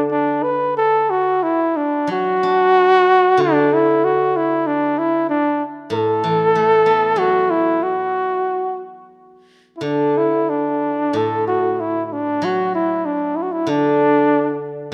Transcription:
Already playing: guzheng D3
0.11 flugelhorn D4
0.43 flugelhorn B4
0.77 flugelhorn A4
1.10 flugelhorn F#4
1.43 flugelhorn E4
1.76 flugelhorn D4
2.07 guzheng F#3
2.12 flugelhorn F#4
2.43 guzheng D4
3.37 guzheng D3, flugelhorn D4
3.74 flugelhorn E4
4.04 flugelhorn F#4
4.37 flugelhorn E4
4.67 flugelhorn D4
4.98 flugelhorn E4
5.29 flugelhorn D4
5.90 guzheng A2, flugelhorn A4
6.24 guzheng E3
6.55 guzheng A3
6.86 guzheng B3
7.16 guzheng F#3, flugelhorn F#4
7.50 flugelhorn E4
7.83 flugelhorn F#4
9.77 flugelhorn E4
9.81 guzheng D3, flugelhorn D4
10.17 flugelhorn E4
10.50 flugelhorn D4
11.13 guzheng A2, flugelhorn A4
11.48 flugelhorn F#4
11.80 flugelhorn E4
12.06 flugelhorn E4
12.13 flugelhorn D4
12.42 guzheng F#3, flugelhorn F#4
12.75 flugelhorn E4
13.06 flugelhorn D4
13.36 flugelhorn E4
13.42 flugelhorn F#4
13.52 flugelhorn E4
13.67 guzheng D3, flugelhorn D4

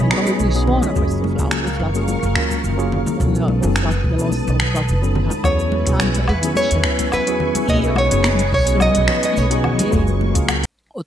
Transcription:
Already playing: string machine G#4 C#5 D#5 B5
0.11 tine electric piano F#3 B3 C#4 D#4 B4, finger snap
0.26 high conga, shaker
0.40 upright bass B1, shaker
0.55 tine electric piano F#3 B3 C#4 D#4 G#4, shaker
0.67 low conga
0.83 high conga, low conga, shaker
0.96 upright bass F#1, tine electric piano F#3 A#3 C#4 F4 G#4, string machine A#4 F5 C#6, kick, shaker
1.11 shaker
1.24 high conga
1.39 upright bass C#2, tine electric piano F#3 A#3 C#4 F4 G#4, kick, shaker
1.51 finger snap, shaker
1.67 high conga, shaker
1.80 upright bass F#1
1.94 tine electric piano F#3 A#3 C#4 F4 G#4, shaker
2.08 high conga, shaker
2.23 upright bass F#1, shaker
2.34 tine electric piano F#3 A#3 C#4 F4 A#4, finger snap, kick
2.51 kick, high conga, shaker
2.64 upright bass F#1, shaker
2.77 tine electric piano F#3 A#3 C#4 F4 G#4, shaker
2.92 low conga
3.06 high conga, low conga, shaker
3.18 upright bass B1, tine electric piano F#3 B3 C#4 D#4 A4, string machine B4 A5 D#6, kick, shaker
3.35 shaker
3.48 high conga
3.61 upright bass F#1, tine electric piano F#3 B3 C#4 D#4 A4, shaker
3.76 finger snap, shaker
3.91 high conga, shaker
4.04 upright bass B1, kick
4.18 tine electric piano F#3 B3 C#4 D#4 A4, shaker
4.32 high conga, shaker
4.47 upright bass B1, shaker
4.60 finger snap
4.75 high conga, shaker
4.88 upright bass F#1, shaker
5.02 tine electric piano F#3 B3 C#4 D#4 A4, shaker
5.15 low conga
5.30 high conga, low conga, shaker
5.43 upright bass E2, tine electric piano F#3 B3 C#4 E4 G#4, nylon-string guitar C#5, string machine E5 G#5 C#6, kick, low woodblock, shaker
5.59 shaker
5.72 high conga
5.87 upright bass B1, tine electric piano F#3 B3 C#4 E4 G#4, kick, closed hi-hat, shaker
6.00 finger snap, shaker
6.14 closed hi-hat, high conga, shaker
6.28 upright bass E2, nylon-string guitar B4, low woodblock
6.43 tine electric piano F#3 B3 C#4 E4 G#4, closed hi-hat, shaker
6.55 nylon-string guitar C#5, high conga, shaker
6.71 upright bass E2, closed hi-hat, shaker
6.84 tine electric piano F#3 B3 C#4 E4 B4, finger snap, kick
6.99 kick, closed hi-hat, high conga, shaker
7.12 upright bass E2, nylon-string guitar B4, low woodblock, shaker
7.27 tine electric piano F#3 B3 C#4 E4 G#4, closed hi-hat, shaker
7.40 low conga
7.55 closed hi-hat, high conga, low conga, shaker
7.67 upright bass B1, tine electric piano F#3 B3 C#4 D#4 G#4, string machine D#5, nylon-string guitar D#5, kick, shaker
7.84 shaker
7.96 nylon-string guitar C#5, high conga, low woodblock
8.10 upright bass F#1, tine electric piano F#3 B3 C#4 D#4 G#4, closed hi-hat, shaker
8.24 finger snap, shaker
8.39 closed hi-hat, high conga, shaker
8.52 upright bass B1, nylon-string guitar C#5, kick
8.67 tine electric piano F#3 B3 C#4 D#4 G#4, closed hi-hat, shaker
8.80 nylon-string guitar D#5, high conga, low woodblock, shaker
8.95 upright bass B1, closed hi-hat, shaker
9.07 tine electric piano F#3 B3 C#4 D#4 B4, finger snap
9.23 nylon-string guitar D#5, closed hi-hat, high conga, shaker
9.37 upright bass B1, nylon-string guitar C#5, shaker
9.50 tine electric piano F#3 B3 C#4 D#4 G#4, closed hi-hat, shaker
9.64 low conga, low woodblock
9.79 closed hi-hat, high conga, low conga, shaker
9.91 upright bass F#1, tine electric piano F#3 A#3 C#4 F4 G#4, string machine A#4 F5, kick, shaker
10.07 shaker
10.21 high conga
10.34 upright bass C#2, tine electric piano F#3 A#3 C#4 F4 G#4, kick, closed hi-hat, shaker
10.49 finger snap, low woodblock, shaker

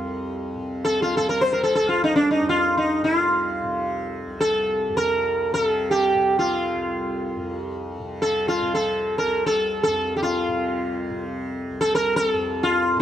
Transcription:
Already playing: tanpura C2 F2 C3
0.56 tanpura C3
0.85 sitar A4
1.02 sitar F4
1.17 tanpura C3, sitar A4
1.29 sitar A#4
1.41 sitar C5
1.53 sitar A#4
1.63 sitar A4
1.75 sitar A4
1.80 tanpura C2
1.89 sitar F4
2.04 sitar D#4
2.16 sitar D4
2.31 sitar D#4
2.42 tanpura F2
2.49 sitar F4
2.77 sitar D#4
3.02 tanpura C3, sitar F4
3.63 tanpura C3
4.27 tanpura C2
4.41 sitar A4
4.89 tanpura F2
4.97 sitar A#4
5.52 tanpura C3, sitar A#4
5.65 sitar A4
5.91 sitar G4
6.14 tanpura C3
6.39 sitar F4
6.75 tanpura C2
7.36 tanpura F2
7.99 tanpura C3
8.22 sitar A4
8.48 sitar F4
8.61 tanpura C3
8.75 sitar A4
9.18 sitar A#4
9.24 tanpura C2
9.46 sitar A4
9.83 tanpura F2, sitar A4
10.16 sitar G4
10.23 sitar F4
10.48 tanpura C3
11.10 tanpura C3
11.71 tanpura C2
11.81 sitar A4
11.95 sitar A#4
12.16 sitar A#4
12.28 sitar A4
12.34 tanpura F2
12.63 sitar F4
12.96 tanpura C3

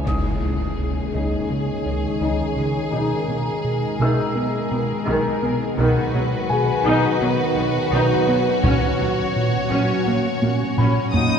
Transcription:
0.06 double bass section C#2, analog synth bass C#2, cello section C#3, ambient pad D#3 G#3 C#4 G#4, french horn section G#3 D#4, viola section D#4, violin section G#4 C#5, grand piano D#6, taiko, impact
0.42 double bass section C#2, analog synth bass C#2, cello section C#3, viola section G#3
0.79 analog synth bass C#2
1.13 double bass section C#2, analog synth bass C#2, cello section C#3, viola section D#4
1.49 double bass section C#2, cello section C#3, analog synth bass C#3, viola section G#3
1.85 double bass section C#2, analog synth bass C#2, cello section C#3, viola section C#4
2.21 analog synth bass C#2, double bass section C#2, cello section C#3, viola section D#4
2.56 double bass section C#2, cello section C#3, analog synth bass C#3, viola section G#3
2.91 double bass section B1, cello section B2, analog synth bass B2, viola section D#4, violin section A#4, french horn section A#4, ambient pad A#4
3.27 double bass section B1, analog synth bass B2, cello section B2, viola section A#3
3.64 analog synth bass B2
3.99 double bass section B1, analog synth bass B2, cello section B2, viola section D#3, grand piano E5 E6
4.35 double bass section B1, cello section B2, analog synth bass B3, viola section A#4
4.71 double bass section B1, cello section B2, analog synth bass B2, viola section B3
5.07 double bass section B1, analog synth bass B2, cello section B2, viola section D#3
5.42 double bass section B1, cello section B2, analog synth bass B3, viola section A#4
5.78 double bass section B1, analog synth bass B2, cello section B2, ambient pad D#3 F#3 B3 B4, french horn section D#3 F#3, viola section D#3, violin section F#4 B4, taiko
6.14 double bass section B1, analog synth bass B2, cello section B2, viola section F#3
6.49 analog synth bass B2, grand piano G#4 G#5
6.85 double bass section B1, analog synth bass B2, cello section B2, viola section D#4
7.21 double bass section B1, cello section B2, viola section F#3, analog synth bass B3
7.57 double bass section B1, cello section B2, analog synth bass B2, viola section B3
7.92 double bass section B1, cello section B2, analog synth bass B2, viola section D#4
8.28 double bass section B1, cello section B2, viola section F#3, analog synth bass B3
8.63 double bass section A#1, cello section A#2, analog synth bass A#2, ambient pad A#3 C#4 C#5, viola section C#4, french horn section C#4, violin section C#5, taiko
9.00 double bass section A#1, cello section A#2, analog synth bass A#2, viola section F#3
9.36 analog synth bass A#2
9.70 double bass section A#1, analog synth bass A#2, cello section A#2, viola section C#4
10.06 double bass section A#1, cello section A#2, viola section F#3, analog synth bass A#3
10.42 double bass section A#1, analog synth bass A#2, cello section A#2, viola section A#3, taiko high
10.78 double bass section A#1, cello section A#2, analog synth bass A#2, viola section C#4, grand piano B5, taiko low-mid
11.12 double bass section A#1, cello section A#2, viola section F#3 D#4, analog synth bass A#3, french horn section D#4, violin section D#6, taiko low

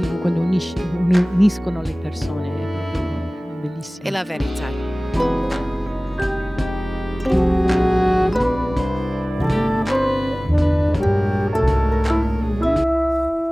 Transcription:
Already playing: clean electric guitar B2 A3 C4, tine electric piano B3, tenor saxophone A#4
0.02 analog synth bass E2, clean electric guitar E3, horn section F#3 C#4 A#4, tine electric piano C#4 F#4, kick, closed hi-hat
0.10 tine electric piano G#4
0.22 clean electric guitar C#4
0.40 clean electric guitar F#4
0.59 clean electric guitar G#3
0.76 analog synth bass B1, clean electric guitar C#4, tenor saxophone G#4, kick, closed hi-hat
0.95 clean electric guitar F#4
1.13 clean electric guitar E3, tenor saxophone F#4, clap, closed hi-hat
1.32 clean electric guitar C#4
1.49 clean electric guitar F#4
1.68 clean electric guitar G#3
1.85 analog synth bass E2, clean electric guitar C#4, kick, closed hi-hat
2.05 clean electric guitar F#4
2.16 tine electric piano A#3
2.20 clean electric guitar F#2, analog synth bass F#2, horn section E3 D4 A4, tine electric piano D4 E4, tenor saxophone E4, kick, closed hi-hat
2.28 tine electric piano A4
2.41 clean electric guitar A#3
2.59 clean electric guitar D4
2.78 clean electric guitar E3
2.95 analog synth bass E2, clean electric guitar A#3, kick, closed hi-hat
3.13 clean electric guitar D4
3.32 clean electric guitar F#2
3.49 clean electric guitar A#3
3.66 clean electric guitar D4
3.85 clean electric guitar E3
4.03 clean electric guitar A#3
4.22 clean electric guitar D4
4.34 tine electric piano G#3, tenor saxophone G4
4.39 analog synth bass B1, horn section G#2 F#3 D#4, clean electric guitar B2, tine electric piano C#4 D#4, tenor saxophone G#4, kick, crash
4.46 tine electric piano F#4
4.57 clean electric guitar G#3
4.76 clean electric guitar C#4
4.94 clean electric guitar D#3
5.12 analog synth bass F#1, clean electric guitar G#3, kick, closed hi-hat
5.31 clean electric guitar C#4
5.49 clean electric guitar B2, clap, closed hi-hat
5.68 clean electric guitar G#3
5.86 clean electric guitar C#4, tenor saxophone D#4
6.04 clean electric guitar D#3
6.22 analog synth bass F#1, clean electric guitar G#3, kick, closed hi-hat
6.40 clean electric guitar C#4
6.56 analog synth bass F1, clean electric guitar F2, horn section F3 G#3 D#4, tine electric piano G#3 C4 D#4, tenor saxophone G4, kick, closed hi-hat
6.62 tine electric piano G5
6.76 clean electric guitar G#3
6.94 clean electric guitar C4
7.12 clean electric guitar D#3
7.30 analog synth bass F1, clean electric guitar G#3, tenor saxophone G#4, kick, closed hi-hat
7.49 clean electric guitar C4
7.65 clean electric guitar A#2, horn section F3 D4 A#4, tine electric piano G#3 C4, closed hi-hat
7.69 analog synth bass A#1, tine electric piano D4 F4, clap
7.85 clean electric guitar C4
8.03 analog synth bass G#1, clean electric guitar D4
8.21 clean electric guitar G#3
8.39 analog synth bass A#1, clean electric guitar C4, kick, closed hi-hat
8.43 tenor saxophone D5
8.58 clean electric guitar D4
8.71 tine electric piano G3
8.76 analog synth bass C2, clean electric guitar C3, horn section G3 E4 D5, tine electric piano D4, tenor saxophone C5, kick, closed hi-hat
8.83 tine electric piano E4
8.95 clean electric guitar B3
9.12 clean electric guitar D4
9.31 clean electric guitar E3
9.50 analog synth bass G1, clean electric guitar B3, tenor saxophone G4, kick, closed hi-hat
9.68 clean electric guitar D4
9.86 clean electric guitar C3, tenor saxophone B4, clap, closed hi-hat
10.04 clean electric guitar B3
10.22 clean electric guitar D4
10.41 clean electric guitar E3
10.58 analog synth bass G1, clean electric guitar B3, tenor saxophone B4, kick, closed hi-hat
10.77 clean electric guitar D4
10.89 tine electric piano G#3 C#5
10.94 analog synth bass A#1, clean electric guitar A#2, horn section G#3 F#4 C#5, tine electric piano D4, tenor saxophone A#4, kick, closed hi-hat
11.00 tine electric piano F#4
11.14 clean electric guitar G#3
11.31 clean electric guitar D4
11.49 clean electric guitar F#3
11.68 analog synth bass G#1, clean electric guitar G#3, tenor saxophone A#4, kick, closed hi-hat
11.85 clean electric guitar D4
12.03 clean electric guitar A#2, clap, closed hi-hat
12.21 clean electric guitar G#3
12.39 analog synth bass A#1, clean electric guitar D4, tenor saxophone G#4
12.57 clean electric guitar F#3
12.75 analog synth bass C#2, clean electric guitar G#3, kick, closed hi-hat

